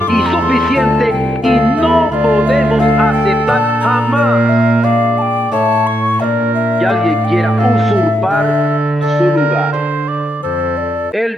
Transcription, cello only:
0.08 0.44 F2 medium
0.42 0.76 E2 medium
0.77 1.10 D2 medium
1.11 1.44 C2 medium
1.44 1.77 D2 medium
1.78 2.11 E2 medium
2.12 3.49 D2 medium
3.48 5.51 A#2 medium
5.52 6.22 A2 medium
6.21 6.91 A#2 medium
6.89 8.30 A2 medium
8.30 10.20 D3 medium
10.43 11.09 F2 medium

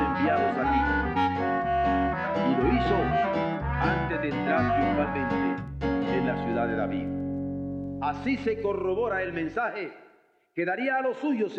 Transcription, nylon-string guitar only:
0.36 0.56 C#3 medium
0.36 0.56 F#3 medium
0.36 0.56 A#3 medium
0.36 0.56 C#4 medium
0.85 1.05 C#3 medium
0.85 1.06 F#3 medium
0.85 1.06 A#3 medium
0.85 1.07 C#4 medium
1.35 1.55 C#3 medium
1.35 1.55 F#3 medium
1.35 1.56 A#3 medium
1.35 1.56 C#4 medium
1.83 2.04 C#3 medium
1.83 2.04 F#3 medium
1.83 2.05 A#3 medium
1.83 2.05 C#4 medium
2.34 2.54 E3 medium
2.34 2.55 G3 medium
2.34 2.55 B3 medium
2.34 2.55 E4 medium
2.84 3.04 E3 medium
2.84 3.04 G3 medium
2.84 3.05 B3 medium
2.84 3.05 E4 medium
3.33 3.53 E3 medium
3.33 3.53 G3 medium
3.33 3.54 B3 medium
3.33 3.54 E4 medium
3.82 4.02 E3 medium
3.82 4.03 G3 medium
3.82 4.03 B3 medium
3.82 4.03 E4 medium
4.31 4.51 D3 medium
4.31 4.51 F#3 medium
4.31 4.52 B3 medium
4.31 4.52 D4 medium
4.81 5.01 D3 medium
4.81 5.01 F#3 medium
4.81 5.01 B3 medium
4.81 5.02 D4 medium
5.30 5.50 C#3 medium
5.30 5.50 F#3 medium
5.30 5.50 A#3 medium
5.30 5.51 C#4 medium
5.81 6.00 C#3 medium
5.81 6.01 F#3 medium
5.81 6.01 A#3 medium
5.81 6.01 C#4 medium
6.02 9.47 C#3 medium
6.02 9.49 F#3 medium
6.07 9.50 A#3 medium
6.07 9.51 C#4 medium

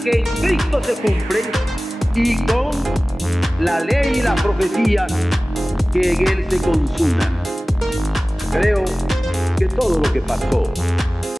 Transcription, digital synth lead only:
0.25 0.41 A#4 medium
1.54 1.62 C5 medium
1.67 1.74 C5 medium
4.03 4.19 A#4 medium
4.27 4.74 F4 medium
7.81 7.96 A#4 loud
9.10 9.18 C5 medium
9.23 9.30 C5 medium

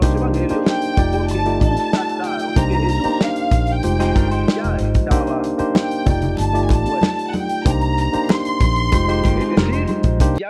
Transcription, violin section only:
0.67 1.26 G5 loud
1.31 1.62 A5 medium
1.63 2.22 A5 loud
2.27 2.58 G5 loud
2.58 3.21 A#5 loud
3.23 3.69 F5 loud
3.71 4.81 G5 medium
5.77 6.35 G5 medium
6.39 6.64 A5 medium
6.64 6.71 G#5 medium
6.72 7.28 A5 loud
7.29 7.35 F#5 medium
7.37 7.67 G5 medium
7.68 8.31 A#5 loud
8.31 9.89 C6 loud

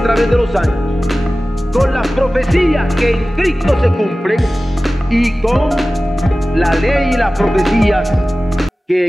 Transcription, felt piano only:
0.00 0.60 F3 loud
0.00 0.62 A#3 medium
0.00 0.65 C#4 medium
0.00 0.68 G#4 loud
0.60 1.75 F3 medium
0.60 1.78 A#3 medium
0.65 1.80 C#4 medium
0.65 1.81 G#4 medium
1.77 2.46 F3 medium
1.77 2.49 A#3 medium
1.82 2.50 C#4 medium
1.82 2.51 G#4 medium
2.48 3.63 F3 loud
2.48 3.65 A#3 medium
2.53 3.68 C#4 medium
2.53 3.69 G#4 loud
3.64 3.90 F3 loud
3.64 3.91 A#3 medium
3.70 3.92 C#4 medium
3.70 3.94 G#4 loud
4.35 5.50 F3 medium
4.35 5.53 C4 medium
4.40 5.55 D#4 medium
4.40 5.56 G#4 medium
5.51 6.21 F3 medium
5.51 6.24 C4 medium
5.57 6.25 D#4 medium
5.57 6.26 G#4 medium
6.22 7.38 F3 medium
6.22 7.40 C4 medium
6.28 7.42 D#4 medium
6.28 7.44 G#4 loud
7.39 8.07 F3 loud
7.39 8.10 C4 medium
7.44 8.12 D#4 medium
7.44 8.14 G#4 loud
8.09 8.69 F3 medium
8.09 8.69 C4 medium
8.14 8.69 D#4 medium
8.14 8.69 G#4 medium

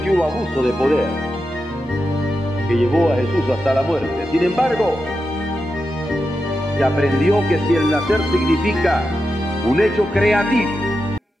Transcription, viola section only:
0.00 3.99 A#3 medium
0.00 1.85 D#4 medium
1.88 3.98 D4 medium
4.03 8.05 A#3 medium
4.03 6.09 D#4 medium
6.10 8.10 D4 medium
8.09 9.07 C4 medium
8.09 9.07 D#4 medium
9.10 9.44 A#3 medium
9.10 10.11 D#4 medium
9.44 9.78 C4 medium
9.79 10.13 C4 medium
10.12 11.15 A#3 medium
10.12 11.18 D4 medium

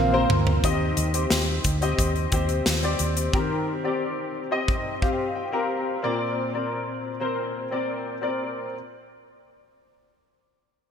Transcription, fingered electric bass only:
0.00 0.24 A#1 loud
0.30 0.58 D2 medium
0.64 0.91 D#2 medium
0.97 1.25 D#2 medium
1.31 1.59 D#2 medium
1.65 1.92 D2 medium
1.98 2.26 D#2 medium
2.33 2.60 D#2 loud
2.66 2.94 D#2 medium
3.00 3.27 D#2 medium

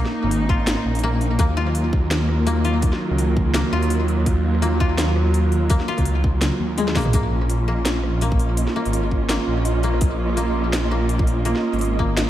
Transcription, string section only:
0.00 7.10 A#3 medium
0.00 1.35 C#4 medium
0.00 1.36 D#4 medium
1.39 7.10 D#3 medium
1.39 7.10 F#3 medium
1.39 7.10 F4 medium
7.14 12.29 A#3 medium
7.14 12.29 C#4 medium
7.14 12.29 F4 medium

